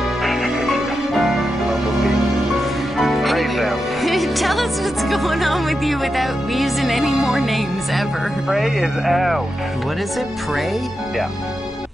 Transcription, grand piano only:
0.00 1.08 B1 loud
0.00 0.14 G#4 medium
0.00 0.65 B4 medium
0.00 0.70 C#5 medium
0.00 1.15 D5 medium
0.00 0.65 G#5 medium
0.00 0.65 B5 loud
0.00 0.68 C#6 loud
0.23 0.59 G#4 medium
0.47 0.82 D4 medium
0.68 1.05 B4 medium
0.68 1.11 C#5 medium
0.68 1.10 C#6 loud
0.92 1.14 D4 medium
1.14 2.94 C#2 medium
1.14 1.56 F4 medium
1.14 1.35 D5 medium
1.14 1.56 F5 loud
1.37 1.73 D5 medium
1.59 1.95 F4 medium
1.59 2.48 G#4 medium
1.59 2.47 F5 medium
1.59 2.47 G#5 medium
1.81 2.18 D5 medium
2.05 2.41 F4 medium
2.27 2.64 D4 medium
2.50 2.88 B4 medium
2.50 2.95 C#5 medium
2.50 2.94 C#6 loud
2.74 2.98 D4 medium
2.98 4.93 D2 medium
2.98 4.43 B4 medium
2.98 4.42 F#5 medium
2.98 4.42 B5 loud
3.22 3.61 D5 medium
3.46 3.85 F#4 medium
3.71 4.11 D5 medium
3.96 4.36 F#4 medium
4.21 4.61 D4 medium
4.47 4.94 E4 medium
4.47 4.88 A4 medium
4.47 4.94 E5 medium
4.73 4.97 D4 medium
4.98 7.00 C#2 medium
4.98 5.96 E4 medium
4.98 5.21 C#5 medium
4.98 5.96 E5 medium
5.23 5.63 C#5 medium
5.49 5.89 G#4 medium
5.74 6.01 C#5 medium
6.00 8.54 F4 medium
6.00 6.42 G#4 medium
6.00 6.51 C#5 soft
6.00 8.53 F5 medium
6.28 6.68 C#4 soft
6.52 6.94 C#5 medium
6.79 7.19 C#4 soft
7.04 7.44 G#2 medium
7.29 7.69 C#5 medium
7.53 7.95 G#4 medium
7.78 8.20 C#5 medium
8.04 8.46 G#4 medium
8.30 8.72 C#4 medium
8.56 8.97 C#5 medium
8.83 9.07 C#4 medium
9.06 9.56 F#2 medium
9.58 10.04 F#4 soft
9.58 10.05 C#5 medium
10.09 10.50 A3 soft
10.09 10.50 F#4 soft
10.09 10.50 C#5 soft
10.54 10.93 F#4 soft
10.54 10.93 C#5 medium
10.98 11.40 C#2 medium
11.42 11.81 F#4 soft
11.42 11.81 C#5 medium

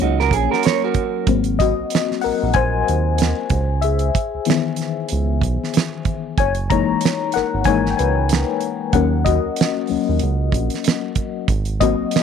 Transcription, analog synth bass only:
0.02 0.30 C#2 medium
0.32 0.48 A#1 loud
1.28 1.73 G#1 loud
1.80 1.84 A#1 soft
2.25 2.32 A#1 soft
2.43 2.84 A#1 medium
2.89 3.34 D#2 medium
3.51 4.11 C#2 loud
4.34 4.39 C#2 soft
5.12 5.40 C#2 loud
5.43 5.59 B1 loud
6.39 6.84 F#1 loud
6.90 6.95 G#1 soft
7.36 7.42 G#1 soft
7.54 7.94 G#1 medium
8.00 8.44 C#2 loud
8.94 9.40 D#2 loud
9.45 9.50 D#2 soft
9.91 9.98 D#2 soft
10.09 10.21 D#2 medium
10.23 10.51 C#2 medium
10.53 10.69 A#1 loud
11.49 11.95 G#1 loud
12.00 12.05 A#1 soft

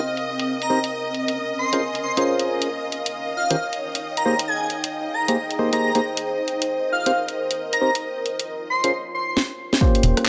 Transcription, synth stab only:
0.70 0.79 C4 medium
0.70 0.79 D#4 medium
0.70 0.79 G4 medium
0.70 0.79 A#4 medium
0.70 0.79 C5 medium
1.73 1.81 C#4 medium
1.73 1.81 F4 medium
1.73 1.81 G#4 medium
1.73 1.81 A#4 medium
1.73 1.81 C5 medium
2.17 2.69 C#4 medium
2.17 2.69 F4 medium
2.17 2.69 G#4 medium
2.17 2.69 A#4 medium
2.17 2.69 C5 medium
3.50 3.56 D#3 medium
3.50 3.56 C#4 medium
3.50 3.56 F4 medium
3.50 3.56 G4 medium
3.50 3.56 A#4 medium
3.50 3.56 C5 loud
4.25 4.34 A#3 medium
4.25 4.34 D#4 medium
4.25 4.34 G4 medium
4.25 4.34 G#4 medium
4.25 4.34 C5 medium
5.28 5.37 A#3 medium
5.28 5.37 D#4 medium
5.28 5.37 G4 medium
5.28 5.37 G#4 medium
5.28 5.37 C5 medium
5.59 5.71 A#3 medium
5.59 5.71 D#4 medium
5.59 5.71 G4 medium
5.59 5.71 G#4 medium
5.59 5.71 C5 medium
5.73 5.92 A#3 medium
5.73 5.92 D#4 medium
5.73 5.92 G4 medium
5.73 5.92 G#4 medium
5.73 5.92 C5 medium
5.95 6.00 A#3 loud
5.95 6.00 D#4 medium
5.95 6.00 G4 medium
5.95 6.00 G#4 medium
5.95 6.00 C5 loud
7.06 7.12 C4 medium
7.06 7.11 D#4 medium
7.06 7.12 G4 medium
7.06 7.11 A#4 medium
7.06 7.11 C5 loud
7.81 7.90 C4 medium
7.81 7.90 D#4 medium
7.81 7.90 G4 medium
7.81 7.90 A#4 medium
7.81 7.90 C5 medium
8.84 8.92 C#4 medium
8.84 8.92 F4 medium
8.84 8.92 G#4 medium
8.84 8.92 A#4 medium
8.84 8.92 C5 medium
9.81 10.29 A#3 loud
9.81 10.29 C#4 medium
9.81 10.29 F4 medium
9.81 10.29 G4 medium
9.81 10.29 C5 loud

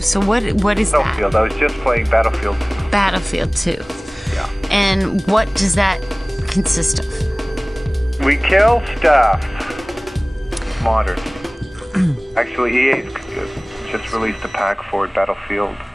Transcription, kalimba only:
0.03 0.31 B4 medium
0.40 0.57 G4 medium
0.59 0.81 E4 medium
1.50 2.02 G4 medium
5.92 6.20 B4 medium
6.29 6.45 G4 medium
6.75 6.97 G4 medium
7.12 7.47 A4 medium
7.49 7.54 A4 medium
7.57 7.64 A4 medium
11.81 12.09 B4 medium
12.17 12.34 G4 medium
12.36 12.59 E4 medium
13.28 13.80 G4 medium

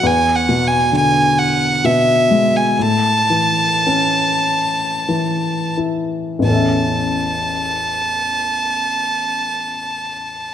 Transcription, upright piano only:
0.03 2.74 E2 soft
0.49 1.83 B2 soft
0.92 2.74 D3 soft
1.84 2.76 B2 soft
2.31 2.77 G#3 soft
2.79 6.42 A2 soft
3.30 5.07 E3 soft
3.87 6.42 C#4 soft
5.09 6.42 E3 soft
5.77 6.44 E4 soft
6.39 10.53 A1 soft
6.39 10.53 E2 soft
6.44 10.53 E3 soft
6.44 10.53 C#4 soft
6.50 10.53 A4 soft
6.50 10.53 E5 soft

